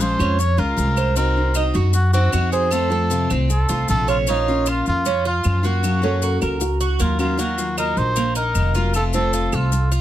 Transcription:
Already playing: A#1 G#4
0.00 F3 G#3 C#4 F4 C5, maracas
0.19 F2 G#3 C#4 F4, claves, maracas
0.39 C#5, muted steel-string acoustic guitar stroke, maracas
0.57 C#2 G#3 C#4 F4 A#4
0.77 C2 F3 G#3 C#4 F4, maracas
0.97 C5, claves, maracas
1.15 C4 D#4 F#4 A#4, maracas
1.36 D#4 F#4
1.54 C4 D#4 F#4, claves, maracas
1.74 F#2 D#4 F#4, maracas
1.93 F#4, muted steel-string acoustic guitar stroke, maracas
2.13 C4 D#4 F#4, maracas
2.32 F2 C4 D#4 F#4, claves, maracas
2.52 G#4 C5, maracas
2.71 C3 F3 A3 C4 F4 A4, claves, maracas
2.90 A3 C4 F4 A4
3.10 C3 F3 A3 C4 F4, maracas
3.30 C2 A3 C4 F4, claves, maracas
3.50 A4, muted steel-string acoustic guitar stroke, maracas
3.69 C2 A3 C4 F4, maracas
3.88 A#1 C3 F3 A3 C4 F4 A4, maracas
4.08 F4 C#5, claves, maracas
4.27 F3 A#3 C#4 D#4 F4, maracas
4.48 A#3 C#4 F4
4.66 F4, claves, maracas
4.86 F2 F4, maracas
5.05 C#4, muted steel-string acoustic guitar stroke, maracas
5.25 F4
5.44 F#2 F3 A#3 C#4 F4, claves, maracas
5.63 A#3 C#4 F4 F#4, maracas
5.83 C#3 F#3 A#3 C#4 F#4, claves, maracas
6.02 F#3 A#3 C#4 F#4 A4
6.22 F#4 A#4, maracas
6.41 C#2 F#4 A#4, claves, maracas
6.60 F#4, muted steel-string acoustic guitar stroke, maracas
6.81 F#4, maracas
6.99 D#2 F#3 A#3 C#4 F4 F#4, maracas
7.19 F#3 A#3 C#4 F4 F#4, claves, maracas
7.37 D#3 F#3 A#3 F4 F#4, maracas
7.58 F#3 A#3 F4, maracas
7.78 D#4 A#4, claves, maracas
7.97 A#1 C5, maracas
8.16 A#3, muted steel-string acoustic guitar stroke, maracas
8.35 D#4 A#4, maracas
8.55 F1 D#3 F#3 A#3 F4, claves, maracas
8.74 F#3 A#3 F4, maracas
8.94 C3 F3 A3 C4 F4 A4, claves, maracas
9.13 F3 A3 C4 F4 A4, maracas
9.33 F4, maracas
9.52 C2 F4 A4, claves, maracas
9.72 muted steel-string acoustic guitar stroke, maracas
9.92 F4, maracas

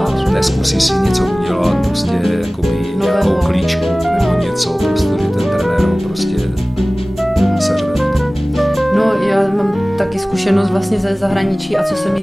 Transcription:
Already playing: F2 E3 A3 C4 A4
0.06 C2 G4, kick, snare, shaker
0.26 C2 C3, kick, snare, shaker
0.30 A4
0.45 C2 E3 A3 C4, cross-stick, snare, shaker
0.66 snare
0.71 E4
0.85 G4, kick, snare, shaker
1.04 B1 B2 F#3 A3 D4, kick, cross-stick, snare, shaker
1.09 F#4
1.24 G#4, snare, shaker
1.44 snare
1.50 E4
1.64 B1 G#3 C4 D4, kick, cross-stick, snare, shaker
1.69 C#4
1.83 A#1 A#2, kick, snare, shaker
1.89 D4
2.03 F2 A#3, snare, shaker
2.23 G#3 C4 D4, cross-stick, snare
2.43 kick, snare, shaker
2.62 A1 A3 C#4 G#4 B4, kick, snare, shaker
2.82 snare, shaker
3.02 C#4 G#4 B4, cross-stick, snare, shaker
3.07 D#5
3.22 E2 C5, kick, snare, shaker
3.41 E2 E3 C#5, kick, snare, shaker
3.61 E2 C#4 G#4 B4 D#5, cross-stick, snare, shaker
3.81 C#4 G#4 B4, snare
3.86 E5
4.00 kick, snare, shaker
4.04 F5
4.20 B1 B2 A3 D#4 G4, kick, cross-stick, snare, shaker
4.25 D#5
4.40 snare, shaker
4.44 B4
4.59 snare, shaker
4.64 G4
4.79 G2 A3 D#4 G4, kick, cross-stick, snare, shaker
4.83 D#4
4.99 G2 B2, kick, snare, shaker
5.05 D4
5.17 G2 G4, snare, shaker
5.30 B4
5.38 A3 D#4 G4, cross-stick, snare, shaker
5.44 D5
5.58 kick, snare, shaker
5.63 B4
5.78 E2 E3 G3 D4 F#4, kick, snare, shaker
5.98 snare, shaker
6.18 G3 D4 F#4, cross-stick, snare
6.37 B1, kick, snare, shaker
6.57 B1 B2, kick, snare, shaker
6.76 B1 G3 D4 F#4, cross-stick, snare, shaker
6.96 snare
7.16 E5, kick, snare, shaker
7.36 G2 F3 B3 D4, kick, cross-stick, snare, shaker
7.40 F5
7.55 D#5, snare, shaker
7.75 D5, snare
7.94 D2 F3 B3 D4, kick, cross-stick, snare, shaker
7.98 C5
8.15 D2 D3, kick, snare, shaker
8.19 B4
8.34 D2, snare, shaker
8.53 F3 B3 D4 D5, cross-stick, snare
8.74 C5, kick, snare, shaker
8.93 C3 D#3 A#3 D4
9.13 D#3 A#3 D4
9.35 G4
9.55 G#4
9.72 G2 D#3 A#3 D4 A#4
10.15 G4
10.31 F#3 C4
10.36 F#4
10.51 G#2
10.70 F#3 C4
11.30 D#3 F#3 C4 F4
11.74 D#5
11.89 F3 D#4 C#5
12.08 C#3

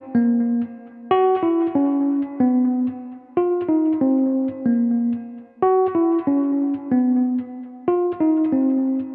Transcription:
0.15 A#3
1.11 F#4
1.43 E4
1.75 C#4
2.40 B3
3.37 F4
3.69 D#4
4.01 C4
4.66 A#3
5.62 F#4
5.95 E4
6.27 C#4
6.92 B3
7.88 F4
8.20 D#4
8.52 C4

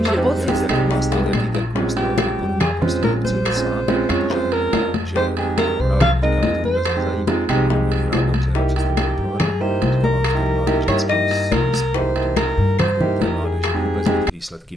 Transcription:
Already playing: F2 C5
0.05 high bongo, high conga, high timbale, claves
0.17 G#3 C4 D#4 G4
0.27 high bongo, high conga
0.48 G#3 C4 D#4 G4, high bongo, high conga, high timbale
0.69 C2 G#3 C4 D#4 G4, high conga, high timbale, claves
0.90 G#3 C4 D#4 G4, high bongo, high conga
1.12 high bongo, high conga, high timbale
1.26 high bongo
1.33 A#1, high conga, high timbale, claves
1.54 low bongo, high timbale
1.75 G#3 C4 C#4 F4, high bongo, high conga
1.96 G#3 C4 C#4 F4 G4, high bongo, high conga, high timbale
2.18 high bongo, high conga, high timbale, claves
2.39 F2
2.60 G#4, high bongo, high conga, low conga, high timbale, claves
2.81 G#3 C4 C#4 F4 C5, high bongo, high conga, low conga
3.03 A#1 A#4, high bongo, low bongo, high conga, high timbale
3.25 C5, high bongo, high conga
3.45 high bongo, high conga, high timbale, claves
3.56 G#3 C4 C#4 F4
3.67 high bongo, high conga
3.88 G#3 C4 C#4 F4, high bongo, high conga, high timbale
4.09 F2 G#3 C4 C#4 F4 C#5, high conga, high timbale, claves
4.30 G#3 C4 C#4 F4 C5, high bongo, high conga
4.52 A#4, high bongo, high conga, high timbale
4.73 F2, high bongo, low bongo, high conga, high timbale, low timbale, claves
4.94 high bongo, high conga, high timbale
5.15 G#3 C4 D#4 G4 C5, high bongo, high conga
5.37 G#3 C4 D#4 G4 G#4, high bongo, high conga, high timbale
5.58 A#4, high bongo, high conga, high timbale, claves
5.79 C2 C5
6.00 F5, high bongo, high conga, low conga, high timbale, claves
6.22 G#3 C4 D#4 A#4 D#5, high bongo, high conga
6.43 F2, high bongo, low bongo, high conga, high timbale
6.64 C5, high bongo, high conga
6.85 high bongo, high conga, high timbale, claves
6.96 G#3 C4 D#4 G4
7.06 high bongo, high conga
7.27 G#3 C4 D#4 F4, high bongo, high conga, high timbale
7.49 C2 G#3 C4 D#4 G4, high conga, high timbale, claves
7.70 G#3 C4 D#4 G4, high bongo, high conga
7.91 high bongo, high conga, high timbale
8.12 C2, high bongo, low bongo, high conga, high timbale, low timbale, claves
8.34 high bongo, high conga, high timbale
8.55 A#3 D#4 E4 G4, high bongo, high conga
8.76 A#3 D#4 E4 G4, high bongo, high conga, high timbale
8.97 high bongo, high conga, high timbale, claves
9.18 G2
9.39 G#4, high bongo, high conga, low conga, high timbale, claves
9.61 A#3 D#4 E4 G4 C5, high bongo, high conga
9.82 C2, high bongo, low bongo, high conga, high timbale
10.03 A#4, high bongo, high conga
10.24 high bongo, high conga, high timbale, claves
10.35 A#3 D#4 E4 G4
10.46 high bongo, high conga
10.67 A#3 D#4 E4 G4, high bongo, high conga, high timbale
10.88 G2 A#3 D#4 E4 G4 C#5, high conga, high timbale, claves
11.09 A#3 D#4 E4 G4 D#5, high bongo, high conga
11.31 high bongo, high conga, high timbale
11.51 C2 A#4, high bongo, low bongo, high conga, high timbale, claves
11.73 high bongo, high conga, high timbale
11.94 A#3 D#4 E4 G4 C5, high bongo, high conga
12.15 A#3 D#4 E4 G4, high bongo, high conga, high timbale
12.36 A#4, high bongo, high conga, high timbale, claves
12.58 G2
12.79 C5, high bongo, high conga, low conga, high timbale, claves
13.00 A#3 D#4 E4 G4, high bongo, high conga, low conga
13.21 F2 A#4, high bongo, low bongo, high conga, high timbale
13.43 G#4, high bongo
13.64 high bongo, high conga, high timbale, claves
13.74 G#3 C4 D#4 G4
13.85 high bongo, high conga
14.06 G#3 C4 D#4 G4, high bongo, high conga, high timbale

